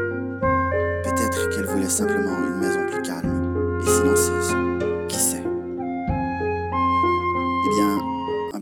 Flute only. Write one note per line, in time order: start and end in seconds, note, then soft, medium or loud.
0.00 0.18 A#4 loud
0.41 0.73 C5 loud
0.72 1.06 D5 medium
1.05 1.38 C5 medium
1.36 1.67 A#4 medium
1.67 1.74 G#4 medium
1.99 2.05 A#4 medium
2.04 2.30 G4 medium
2.29 2.62 F4 medium
2.61 2.91 G4 medium
2.92 2.99 G#4 medium
3.23 5.72 F4 medium
5.78 6.11 F5 medium
5.78 5.83 G5 medium
6.10 6.74 G#5 loud
6.73 7.33 C6 loud
7.34 7.98 C6 medium
7.97 8.51 A#5 loud